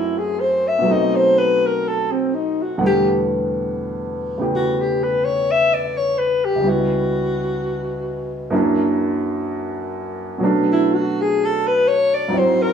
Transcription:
Already playing: grand piano F#2 F#3 A3 C4 E4, alto saxophone E4
0.18 alto saxophone G#4
0.40 alto saxophone C5
0.68 alto saxophone E5
0.79 grand piano B2 F#3
0.85 grand piano A3 C4
0.91 grand piano D#4, alto saxophone D#5
1.16 alto saxophone C5
1.38 alto saxophone B4
1.66 alto saxophone A#4
1.88 alto saxophone A4
2.12 alto saxophone C4
2.35 alto saxophone D#4
2.62 alto saxophone F#4
2.78 grand piano E2 B2 D3 G3 A3 F#5
2.86 alto saxophone G4
4.38 grand piano C#3 A3 B3 E4 G4
4.55 alto saxophone F#4
4.80 alto saxophone G4
5.03 alto saxophone B4
5.25 alto saxophone C#5
5.51 alto saxophone E5
5.74 alto saxophone D5
5.97 alto saxophone C#5
6.18 alto saxophone B4
6.45 alto saxophone G4
6.55 grand piano C#2 C#3
6.61 grand piano G3 B3
6.66 grand piano E4, alto saxophone F#4
8.50 grand piano F#2 F#3 A#3 D4 E4
10.38 grand piano B2 F#3 A3
10.43 grand piano C#4 D4
10.72 alto saxophone E4
10.94 alto saxophone F#4
11.21 alto saxophone G#4
11.45 alto saxophone A4
11.67 alto saxophone B4
11.88 alto saxophone C#5
12.14 alto saxophone D5
12.28 grand piano G#2 F#3 C4 D#4
12.33 grand piano E4
12.38 alto saxophone C5
12.62 alto saxophone A#4

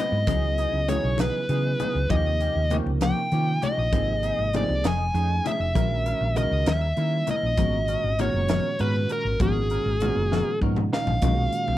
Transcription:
Already playing: tine electric piano F#3 B3 C4 E4 B4, clean electric guitar C4 E4 B4, lead electric guitar D#5
0.12 fingered electric bass G#2
0.27 fingered electric bass C#2, tine electric piano C#3 F#3 B3 E4 G#4, clean electric guitar E3 B3 D#4 G#4, kick, closed hi-hat, high conga
0.58 clean electric guitar B3 D#4 G#4, closed hi-hat
0.72 fingered electric bass C#2, low conga
0.88 tine electric piano C#3 F#3 B3 E4 G#4, clean electric guitar E3 B3 D#4 G#4, lead electric guitar C#5, closed hi-hat, low conga
1.04 fingered electric bass B1
1.18 clean electric guitar E3 B3 D#4 G#4, lead electric guitar B4, snare, closed hi-hat, high conga
1.49 tine electric piano C#3 F#3 B3 E4 G#4, fingered electric bass C#3, clean electric guitar E3 B3 D#4 G#4, closed hi-hat
1.80 clean electric guitar B3 D#4 G#4, closed hi-hat, low conga
1.95 fingered electric bass C#2
2.09 fingered electric bass D#2, tine electric piano C3 F3 A#3 D#4 G4, clean electric guitar F3 A#3 C#4 G4, lead electric guitar D#5, kick, closed hi-hat, high conga
2.26 low conga
2.40 clean electric guitar A#3 C#4 G4, closed hi-hat
2.55 fingered electric bass D#2
2.70 tine electric piano C3 F3 A#3 D#4 A#4, clean electric guitar F3 A#3 C#4 G4, closed hi-hat, low conga
2.86 fingered electric bass C#2, low conga
3.01 clean electric guitar F3 A#3 C#4 G4, lead electric guitar G5, snare, closed hi-hat, high conga
3.17 low conga
3.31 tine electric piano C3 F3 A#3 D#4 F4, fingered electric bass D#3, clean electric guitar F3 A#3 C#4 G4, closed hi-hat, low conga
3.62 clean electric guitar A#3 C#4 G4, lead electric guitar D#5, closed hi-hat, low conga
3.78 fingered electric bass A#1
3.93 fingered electric bass G#1, tine electric piano C3 F3 A#3 D#4 G#4, clean electric guitar F3 C4 D#4 G#4, kick, closed hi-hat, high conga
4.23 clean electric guitar C4 D#4 G#4, closed hi-hat
4.38 fingered electric bass G#1, low conga
4.53 tine electric piano C3 F3 A#3 D#4 G#4, clean electric guitar F3 C4 D#4 G#4, lead electric guitar D5, closed hi-hat, low conga
4.69 fingered electric bass C2
4.84 fingered electric bass F1, clean electric guitar A3 C#4 D#4 G#4, lead electric guitar G#5, snare, closed hi-hat, high conga
5.14 fingered electric bass F2, tine electric piano F3 A3 C#4 D#4 G#4, clean electric guitar A3 C#4 D#4 G#4, closed hi-hat
5.44 clean electric guitar C#4 D#4 G#4, lead electric guitar E5, closed hi-hat, low conga
5.60 fingered electric bass F1
5.74 fingered electric bass A#1, tine electric piano D#3 G#3 C#4 F#4 A#4, clean electric guitar G#3 C#4 E4 A#4, kick, closed hi-hat, high conga
6.06 clean electric guitar C#4 E4 A#4, closed hi-hat
6.21 fingered electric bass A#1, low conga
6.35 tine electric piano D#3 G#3 C#4 F#4 A#4, clean electric guitar G#3 C#4 E4 A#4, lead electric guitar D#5, closed hi-hat, low conga
6.51 fingered electric bass C#2
6.66 fingered electric bass D#2, clean electric guitar G3 C#4 E4 A#4, lead electric guitar E5, snare, closed hi-hat, high conga
6.96 tine electric piano D#3 G3 A#3 C#4 E4, fingered electric bass D#3, clean electric guitar G3 C#4 E4 A#4, closed hi-hat
7.27 clean electric guitar C#4 E4 A#4, lead electric guitar D#5, closed hi-hat, low conga
7.43 fingered electric bass A#1
7.57 fingered electric bass G#1, tine electric piano A#2 D#3 G#3 C#4 F#4, clean electric guitar B3 C#4 F#4 A#4, kick, closed hi-hat, high conga
7.88 clean electric guitar C#4 F#4 A#4, closed hi-hat
8.04 fingered electric bass G#1, low conga
8.18 tine electric piano A#2 D#3 G#3 C#4 F#4, clean electric guitar B3 C#4 F#4 A#4, lead electric guitar C#5, closed hi-hat, low conga
8.34 fingered electric bass F#1
8.48 clean electric guitar B3 C#4 F#4 A#4, snare, closed hi-hat, high conga
8.79 fingered electric bass G#2, tine electric piano A#2 D#3 G#3 C#4 F#4, clean electric guitar B3 C#4 F#4 A#4, lead electric guitar B4, closed hi-hat
9.09 clean electric guitar C#4 F#4 A#4, lead electric guitar A#4, closed hi-hat
9.25 fingered electric bass G#1
9.40 fingered electric bass G#1, tine electric piano A#2 D#3 G#3 C#4 F#4, clean electric guitar B3 C#4 F#4 A#4, lead electric guitar G#4, kick, closed hi-hat, high conga, low conga
9.57 low conga
9.70 clean electric guitar C#4 F#4 A#4, closed hi-hat
9.86 fingered electric bass G#1
10.00 tine electric piano A#2 D#3 G#3 C#4 F#4, clean electric guitar B3 C#4 F#4 A#4, closed hi-hat, low conga
10.16 fingered electric bass F#1, low conga
10.32 clean electric guitar B3 C#4 F#4 A#4, snare, high conga
10.61 fingered electric bass G#2, tine electric piano A#2 D#3 G#3 C#4 D#4 F#5, clean electric guitar B3 C#4 F#4 A#4, kick, high conga
10.76 mid tom, high conga
10.93 clean electric guitar C#4 F#4 A#4, tine electric piano D#5, lead electric guitar F5, snare, low conga
11.07 fingered electric bass A#1, floor tom, low conga
11.22 fingered electric bass B1, tine electric piano A#2 D#3 G#3 C#4 F#4, clean electric guitar G#3 D#4 F#4, kick, closed hi-hat, high conga, low conga
11.53 closed hi-hat, low conga
11.68 fingered electric bass B1, low conga

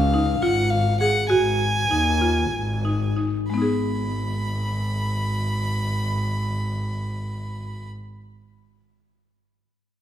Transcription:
Already playing: double bass C#2, violin F5
0.14 marimba D#4
0.42 double bass G#1, marimba F4, violin F#5
0.70 violin F5
1.00 marimba G#4, violin F#5
1.29 double bass G#1, marimba F#4, violin G#5
1.90 double bass D#2, marimba D#4
2.21 marimba F4
2.53 double bass G#1
2.85 marimba D#4
3.16 marimba D#4
3.49 double bass G#1, marimba G#3, violin B5
3.54 marimba B3 D#4
3.62 marimba G#4

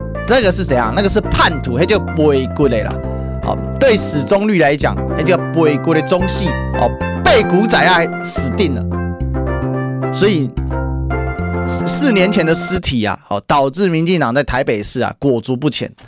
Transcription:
Already playing: fingered electric bass A1, steel pan D4 F4 A4 C5
0.15 steel pan D5
0.42 fingered electric bass A#1
0.68 steel pan D4 F4 A#4 E5
0.83 fingered electric bass A#1, steel pan D4 F4 A#4
0.99 steel pan F5
1.23 fingered electric bass A#1, steel pan D4 F4 A#4 E5
1.51 steel pan F5
1.66 fingered electric bass F2
1.79 steel pan D4 F4 A#4
1.93 fingered electric bass F2, steel pan D4 F4 A#4
2.08 steel pan F5
2.35 steel pan E5
2.45 steel pan E5
2.51 steel pan E5
2.58 steel pan E5
2.62 fingered electric bass C2, steel pan E5
2.73 steel pan E5
2.81 steel pan E5
2.88 steel pan C4 E4 G4 E5
2.95 steel pan E5
3.03 fingered electric bass C2, steel pan C4 E4 A4 E5
3.11 steel pan E5
3.19 steel pan E5
3.28 steel pan E5
3.34 steel pan E5
3.42 fingered electric bass C2, steel pan C4 E4 A4 E5
3.49 steel pan E5
3.58 steel pan E5
3.67 steel pan E5
3.75 steel pan E5
3.82 steel pan E5
3.86 fingered electric bass G2
3.91 steel pan E5
3.97 steel pan C4 E4 G4 E5
4.04 steel pan E5
4.12 fingered electric bass G2, steel pan C4 E4 A#4 E5
4.81 fingered electric bass C2
4.97 steel pan C4 E4 G4
5.08 steel pan C4 E4 F4 G4 D5
5.23 fingered electric bass C3, steel pan C4 E4 A#4
5.38 steel pan G4 D5
5.64 steel pan C4 E4 G4 E5
5.93 steel pan C5 G5
6.20 fingered electric bass C2, steel pan C5 A5
6.34 steel pan C4 E4 G4
6.46 steel pan D5 A#5
6.73 steel pan C4 E4 G4 C5 A5
7.00 fingered electric bass F2, steel pan C5 A5
7.15 steel pan C4 F4 A4
7.27 steel pan C4 F4 A4 A#4 G5
7.33 steel pan G5
7.42 fingered electric bass F3, steel pan C4 F4 A4 G5
7.52 steel pan G5
7.57 steel pan G5
7.67 steel pan G5
7.81 steel pan C4 F4 G4 A4 F5
7.89 steel pan F5
7.96 steel pan F5
8.04 steel pan F5
8.12 steel pan F5
8.20 steel pan F5
8.36 fingered electric bass F2, steel pan G4 E5
8.51 steel pan C4 F4 A4
8.91 steel pan C4 F4 C5
9.20 fingered electric bass C2
9.34 steel pan C4 E4 G4
9.47 steel pan C4 E4 F4 A#4 D5
9.62 fingered electric bass C3, steel pan C4 E4 G4
9.74 steel pan G4 D5
10.01 steel pan C4 E4 G4 E5
10.57 fingered electric bass C2
10.70 steel pan C4 E4 A#4
11.10 steel pan C4 E4 G4 A4 F5
11.18 steel pan F5
11.27 steel pan F5
11.35 fingered electric bass F2, steel pan F5
11.42 steel pan F5
11.48 steel pan F5
11.53 steel pan C4 F4 A4 F5
11.63 steel pan C4 F4 F5
11.67 steel pan A4 F5
11.77 fingered electric bass F3, steel pan C4 F4 A4 F5
11.84 steel pan F5
11.91 steel pan F5
11.99 steel pan F5
12.07 steel pan F5
12.12 steel pan F5
12.19 steel pan C4 F4 A4 F5
12.28 steel pan F5
12.36 steel pan F5
12.43 steel pan F5
12.54 steel pan F5
12.61 steel pan F5
12.68 steel pan F5
12.75 fingered electric bass F2, steel pan F5

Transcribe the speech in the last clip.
这个是怎样？那个是叛徒，他叫背骨的啦。哦，对死忠率来讲，他叫背骨的中戏哦，背骨仔啊死定了。所以四年前的尸体啊，哦，导致民进党在台北市啊裹足不前，